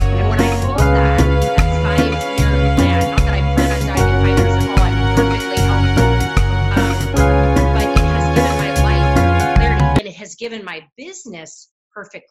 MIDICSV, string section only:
0, 0, Header, 1, 2, 480
1, 0, Start_track
1, 0, Key_signature, 6, "major"
1, 0, Tempo, 798085
1, 472, Time_signature, 4, 2, 24, 8
1, 6007, End_track
2, 0, Start_track
2, 0, Title_t, "String section"
2, 0, Program_c, 0, 48
2, 0, Note_on_c, 0, 58, 79
2, 0, Note_on_c, 0, 66, 84
2, 0, Note_on_c, 0, 73, 91
2, 447, Note_off_c, 0, 66, 0
2, 447, Note_off_c, 0, 73, 0
2, 448, Note_off_c, 0, 58, 0
2, 474, Note_on_c, 0, 61, 84
2, 474, Note_on_c, 0, 77, 95
2, 475, Note_on_c, 0, 71, 86
2, 2368, Note_off_c, 0, 61, 0
2, 2369, Note_off_c, 0, 71, 0
2, 2369, Note_off_c, 0, 77, 0
2, 2391, Note_on_c, 0, 78, 93
2, 2392, Note_on_c, 0, 61, 82
2, 2393, Note_on_c, 0, 70, 83
2, 4287, Note_off_c, 0, 61, 0
2, 4287, Note_off_c, 0, 78, 0
2, 4288, Note_off_c, 0, 70, 0
2, 4305, Note_on_c, 0, 80, 88
2, 4306, Note_on_c, 0, 65, 91
2, 4308, Note_on_c, 0, 73, 81
2, 6007, Note_off_c, 0, 65, 0
2, 6007, Note_off_c, 0, 73, 0
2, 6007, Note_off_c, 0, 80, 0
2, 6007, End_track
0, 0, End_of_file